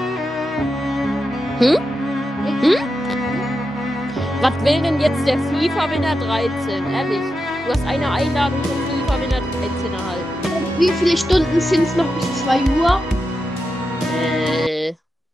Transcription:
Already playing: B1 B2 D#3 F#3 D#4 F#4 A#4
0.17 D#4
0.57 C#2 C#3 E3 G#3 B3
0.62 C#4
1.03 G#3
1.30 B3
1.48 C#3
1.97 C#4
2.37 G#3 C#4
2.85 B3
3.26 C#3
3.75 B3
4.15 F#1 F#2 E3 F#3 A#3
4.20 C#4
4.61 C#3 C#4
5.06 A#3
5.55 E4
5.95 F#2 C#4
6.84 C#3 F#4
7.33 E4
7.73 E1 E2 E3 G3 B3 B4 B5, kick, ride, tambourine
7.77 D#4
7.97 G3
8.19 B2 E4, ride, tambourine
8.42 C#4
8.63 E3 G3, snare, ride, tambourine
8.86 C#4, ride
9.08 D#4, kick, ride, tambourine
9.31 G3, kick
9.52 E2 B3 C#4, ride, tambourine
9.76 G3
9.98 E4, ride, tambourine
10.21 C#4
10.42 G3 F#4 C#5 C#6, snare, ride, tambourine
10.66 C#4, ride
10.87 E4, ride, tambourine
11.11 G3
11.31 B1 B2 D#3 F#3 D#4 B4 B5, kick, ride, tambourine
11.77 F#3 F#4, ride, tambourine
11.99 B3 C#4
12.22 B2, snare, ride, tambourine
12.44 B3, ride
12.66 D#4 F#4, kick, ride, tambourine
12.89 kick
13.11 B2 F#3 C#4, kick, ride, tambourine
13.34 A#3
13.55 F#4 A#4 A#5, ride, tambourine
13.78 B3
14.01 B2 A#3 D#4, snare, ride, tambourine
14.23 B3, ride
14.45 C#4 F#4, ride, tambourine

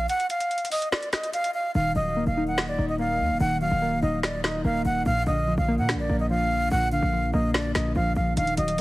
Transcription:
0.09 F#5, closed hi-hat
0.20 closed hi-hat
0.30 F5, closed hi-hat
0.40 closed hi-hat
0.51 closed hi-hat
0.58 closed hi-hat
0.65 closed hi-hat
0.71 D#5, open hi-hat
0.82 closed hi-hat
0.92 D5, finger snap, snare, closed hi-hat
1.03 closed hi-hat
1.13 D#5, finger snap, snare, closed hi-hat
1.23 closed hi-hat
1.33 F5, closed hi-hat
1.44 closed hi-hat
1.54 F5
1.75 D#1 D#3 F5
1.96 D#1 F#3 D#5
2.16 A#3
2.27 D#1 F5
2.37 D#4
2.47 F#5
2.58 D#5, finger snap, snare
2.68 D5
2.78 D#1 D#4
2.89 D#5
2.99 A#3 F5
3.20 D#2
3.30 D#1
3.40 D#1 D#3 F#5
3.61 F#3 F5
3.72 D#1
3.82 A#3
4.02 D#1 D#4 D#5
4.23 D5 D#5, finger snap, snare
4.44 D#4 D#5, finger snap, snare
4.65 D#1 A#3 F5
4.85 D#1 F#5
5.06 A#1 A#2 F5
5.27 A#1 D3 D#5
5.47 F3
5.58 A#1 F5
5.68 A#3
5.78 A#2 F#5
5.89 D4, finger snap, snare
5.94 A#1
5.99 D5
6.09 A#1 A#3
6.20 D#5
6.30 F3 F5
6.71 A#1 A#2 F#5
6.92 D3 F5
7.03 A#1
7.13 F3
7.33 A#1 A#3 D#5
7.54 D4 D5, finger snap, snare
7.75 A#1 A#3 D#5, finger snap, snare
7.96 A#1 F3 F5
8.16 A#1 F5
8.37 D#1 D#3 F5, closed hi-hat
8.47 closed hi-hat
8.57 D#1 F#3 D#5, closed hi-hat
8.68 closed hi-hat

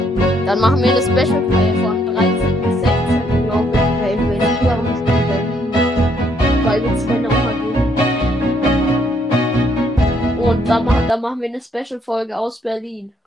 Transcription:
Already playing: A#3 F#4
0.17 F#1 F#2 A#3 F#4 C#5
0.61 F#1 F#2 A#3 C#4 A#4
0.83 F#2 A#3 F#4 C#5
1.06 F#1 F#2 A#3 F#4 C#5
1.27 F#2 A#3 C#4 A#4
1.50 F#1 F#2 A#3 F#4 C#5
1.73 F#2 A#3 F#4 C#5
2.17 F#2 A#3 F#4 C#5
2.40 F#1 F#2 A#3 F#4 C#5
2.62 F#2 A#3 C#4 A#4
2.85 E1 E2 B3 G#4 E5
3.07 E2 B3 G#4 E5
3.29 E1 E2 B3 E4 B4
3.51 E2 B3 G#4 E5
3.74 E1 E2 B3 G#4 E5
4.17 E1 E2 B3 E4 B4
4.40 E2 B3 G#4 E5
4.62 E1 E2 B3 G#4 E5
4.84 E2 B3 E4 B4
5.07 E1 E2 B3 G#4 E5
5.28 E2 B3 G#4 E5
5.73 E2 B3 G#4 E5
5.96 E1 E2 B3 G#4 E5
6.17 E2 B3 E4 B4
6.40 B1 B2 C#4 D#4 F#4 D#5, taiko
6.62 B2 C#4 F#4 D#5
6.84 B1 B2 C#4 D#4 C#5
7.07 B2 C#4 F#4 D#5
7.30 B1 B2 C#4 F#4 D#5
7.74 B1 B2 C#4 D#4 C#5
7.97 B2 C#4 F#4 D#5
8.18 B1 B2 C#4 F#4 D#5
8.40 B2 C#4 D#4 C#5
8.63 B1 B2 C#4 F#4 D#5
8.86 B2 C#4 F#4 D#5
9.31 B2 C#4 F#4 D#5
9.53 B1 B2 C#4 F#4 D#5
9.77 B2 C#4 D#4 C#5
9.96 E1 E2 G#3 B3 E4 G#4 E5, taiko
10.21 E2 B3 G#4 E5
10.44 E1 E2 B3 E4 B4
10.66 E2 B3 G#4 E5
10.89 E1 E2 B3 G#4 E5, taiko

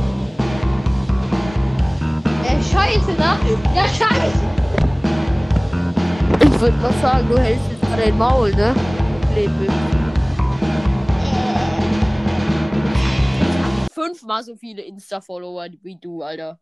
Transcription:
Already playing: C2
0.39 C2, snare, open hi-hat
0.63 C2, kick
0.86 C2, kick, open hi-hat
1.09 C2, kick
1.21 snare
1.31 B1, snare, open hi-hat
1.56 C2, kick
1.79 F1, kick, open hi-hat
2.01 D#2
2.25 D#2, snare, open hi-hat
2.49 D#2, kick
2.72 F1, kick, open hi-hat
2.95 C2, kick
3.08 snare
3.18 D#2, snare, open hi-hat
3.41 C2, kick
3.65 F1, kick, open hi-hat
4.11 F1, snare, open hi-hat
4.34 F1, kick
4.57 F1, kick, open hi-hat
4.81 F1, kick
5.04 D#2, snare, open hi-hat
5.27 F1, kick
5.50 G1, kick, open hi-hat
5.73 F2
5.96 F2, snare, open hi-hat
6.20 F2, kick
6.43 G1, kick, open hi-hat
6.67 D2, kick
6.79 snare
6.90 F1, snare, open hi-hat
7.13 D2, kick
7.36 G1, kick, open hi-hat
7.82 G1, snare, open hi-hat
8.06 G1, kick
8.30 G1, kick, open hi-hat
8.53 G1, kick
8.65 snare
8.76 F1, snare, open hi-hat
9.00 G1, kick
9.22 F1, kick, open hi-hat
9.46 D#2
9.69 D#2, snare, open hi-hat
9.92 D#2, kick
10.15 F1, kick, open hi-hat
10.39 C2, kick
10.50 snare
10.62 D#2, snare, open hi-hat
10.85 C2, kick
11.08 F1, kick, snare
11.32 snare
11.44 snare
11.55 F1, snare
11.78 F1, snare
11.91 snare
12.02 F1, kick, snare
12.25 F1, snare
12.38 snare
12.47 D#2, snare
12.71 D2, snare
12.84 snare
12.95 C2, kick, crash
13.07 snare
13.18 C2, kick, open hi-hat
13.41 F2, snare, open hi-hat
13.64 C2, open hi-hat

